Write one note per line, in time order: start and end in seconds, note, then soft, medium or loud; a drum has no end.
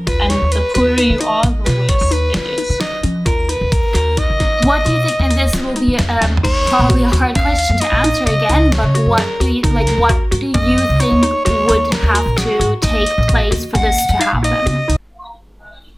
0.07 0.35 D#2 medium
0.07 0.21 F4 medium
0.07 0.31 B4 medium
0.07 kick medium
0.07 closed hi-hat medium
0.29 0.58 D#4 medium
0.29 0.54 C#5 medium
0.29 snare soft
0.29 closed hi-hat medium
0.41 0.60 D#2 medium
0.52 0.74 B4 medium
0.52 closed hi-hat medium
0.74 1.03 D#2 medium
0.74 0.89 F#4 medium
0.74 1.22 B4 medium
0.74 closed hi-hat medium
0.98 1.12 D#4 medium
0.98 closed hi-hat medium
1.10 1.28 D#3 medium
1.20 1.49 D#4 medium
1.20 1.43 D#5 medium
1.20 closed hi-hat medium
1.43 1.62 D#3 medium
1.43 kick loud
1.43 closed hi-hat medium
1.65 1.85 B2 medium
1.65 1.95 F4 medium
1.65 1.90 B4 medium
1.65 snare soft
1.65 closed hi-hat medium
1.89 2.14 C#5 medium
1.89 kick medium
1.89 closed hi-hat medium
2.01 2.29 D#2 medium
2.11 2.25 D#4 medium
2.11 2.35 B4 medium
2.11 closed hi-hat medium
2.34 2.53 D#3 medium
2.34 2.49 F4 medium
2.34 2.78 B4 medium
2.34 snare loud
2.34 closed hi-hat medium
2.58 2.72 D#4 medium
2.58 closed hi-hat medium
2.69 2.88 D#3 medium
2.80 2.94 D#4 medium
2.80 3.02 D#5 medium
2.80 snare medium
2.80 closed hi-hat medium
3.03 3.22 F3 medium
3.03 3.18 C#4 medium
3.03 closed hi-hat medium
3.26 3.54 D#2 medium
3.26 3.40 F4 medium
3.26 3.51 A#4 medium
3.26 kick medium
3.26 closed hi-hat medium
3.49 3.77 D#4 medium
3.49 3.73 B4 medium
3.49 closed hi-hat medium
3.61 3.79 D#2 medium
3.72 3.94 A#4 medium
3.72 kick loud
3.72 closed hi-hat medium
3.94 4.22 D#2 medium
3.94 4.08 F#4 medium
3.94 4.20 A#4 medium
3.94 closed hi-hat medium
4.17 4.31 D#4 medium
4.17 6.00 D#5 loud
4.17 kick medium
4.17 closed hi-hat medium
4.30 4.48 D#3 medium
4.40 4.69 D#4 medium
4.40 kick medium
4.40 snare soft
4.40 closed hi-hat medium
4.62 4.81 D#3 medium
4.62 kick medium
4.62 closed hi-hat medium
4.85 5.04 B2 medium
4.85 5.14 F4 medium
4.85 closed hi-hat medium
5.08 closed hi-hat medium
5.19 5.47 D#2 medium
5.30 5.45 D#4 medium
5.30 closed hi-hat medium
5.53 5.72 D#3 medium
5.53 5.68 F4 medium
5.53 snare loud
5.53 closed hi-hat medium
5.76 5.90 D#4 medium
5.76 closed hi-hat medium
5.87 5.97 D#3 medium
5.98 6.20 F2 medium
5.98 6.13 D#4 medium
5.98 snare medium
5.98 closed hi-hat medium
6.21 6.42 D#2 medium
6.21 6.36 C#4 medium
6.21 snare medium
6.21 closed hi-hat medium
6.37 floor tom medium
6.43 6.63 D#2 medium
6.43 6.73 D#4 medium
6.43 7.09 C#5 loud
6.43 kick loud
6.43 closed hi-hat medium
6.43 crash medium
6.67 snare soft
6.67 closed hi-hat medium
6.79 6.98 A#1 medium
6.89 7.04 F#4 medium
6.89 kick loud
6.89 closed hi-hat medium
7.12 7.22 D#2 medium
7.12 7.27 F#4 medium
7.12 closed hi-hat medium
7.35 7.64 D#2 medium
7.35 7.64 C#4 medium
7.35 7.82 F5 medium
7.35 kick loud
7.35 closed hi-hat medium
7.59 closed hi-hat medium
7.69 7.79 F#2 medium
7.80 7.96 D#4 medium
7.80 8.26 D#5 loud
7.80 closed hi-hat medium
7.92 8.11 A#1 medium
8.04 8.19 D#4 medium
8.04 closed hi-hat medium
8.26 8.36 C#3 medium
8.26 8.41 F#4 medium
8.26 8.74 D#5 loud
8.26 closed hi-hat medium
8.49 8.77 C#2 medium
8.49 8.78 D#4 medium
8.49 closed hi-hat medium
8.72 9.17 C#5 medium
8.72 snare loud
8.72 closed hi-hat medium
8.83 9.02 C#3 medium
8.94 9.09 F#4 medium
8.94 closed hi-hat medium
9.06 9.25 F#2 medium
9.17 9.32 G#4 medium
9.17 9.50 A#4 medium
9.17 snare loud
9.17 closed hi-hat medium
9.40 9.50 D#2 medium
9.40 9.55 F#4 medium
9.40 closed hi-hat medium
9.63 9.92 C#2 medium
9.63 9.92 D#4 medium
9.63 10.29 A#4 medium
9.63 kick loud
9.63 closed hi-hat medium
9.87 snare soft
9.87 closed hi-hat medium
9.97 10.16 D#2 medium
10.09 10.24 F#4 medium
10.09 kick loud
10.09 closed hi-hat medium
10.31 10.41 G#2 medium
10.31 10.46 F#4 medium
10.31 closed hi-hat medium
10.54 10.83 F#2 medium
10.54 10.83 C#4 medium
10.54 11.02 D#5 loud
10.54 kick loud
10.54 closed hi-hat medium
10.78 closed hi-hat medium
10.89 10.98 C#2 medium
11.00 11.14 D#4 medium
11.00 11.44 C#5 medium
11.00 closed hi-hat medium
11.11 11.30 D#2 medium
11.22 11.37 D#4 medium
11.22 closed hi-hat medium
11.45 11.65 D#2 medium
11.45 11.60 F#4 medium
11.45 11.93 C#5 loud
11.45 snare soft
11.45 closed hi-hat medium
11.68 11.97 D#2 medium
11.68 11.97 D#4 medium
11.68 closed hi-hat medium
11.92 12.39 A#4 medium
11.92 snare loud
11.92 closed hi-hat medium
12.02 12.21 D#2 medium
12.14 12.28 F#4 medium
12.14 closed hi-hat medium
12.26 12.44 A#1 medium
12.37 12.72 F#4 medium
12.37 12.51 G#4 medium
12.37 snare loud
12.37 closed hi-hat medium
12.59 12.69 G#2 medium
12.59 12.74 F#4 medium
12.59 closed hi-hat medium
12.82 13.02 D#2 medium
12.82 13.11 D#4 medium
12.82 13.48 D#5 medium
12.82 kick loud
12.82 closed hi-hat medium
13.06 closed hi-hat medium
13.18 13.36 A#1 medium
13.28 13.43 F#4 medium
13.28 kick loud
13.28 closed hi-hat medium
13.51 13.61 D#2 loud
13.51 13.66 F#4 medium
13.51 closed hi-hat medium
13.73 14.03 D#2 medium
13.73 14.03 C#4 medium
13.73 14.17 F#5 loud
13.73 kick loud
13.73 closed hi-hat medium
13.98 closed hi-hat medium
14.09 14.18 F#2 medium
14.19 14.34 D#4 medium
14.19 14.31 F5 medium
14.19 closed hi-hat medium
14.32 14.51 A#1 medium
14.43 14.57 D#4 medium
14.43 14.97 D#5 medium
14.43 closed hi-hat medium
14.66 14.75 C#3 loud
14.66 14.80 F#4 medium
14.66 closed hi-hat medium
14.88 14.97 C#2 medium
14.88 14.97 D#4 medium
14.88 closed hi-hat medium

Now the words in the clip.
And the poorer you are the worse it is. What do you think and this will be um, probably a hard question to answer again but what do you like what do you think would have to take place for this to happen?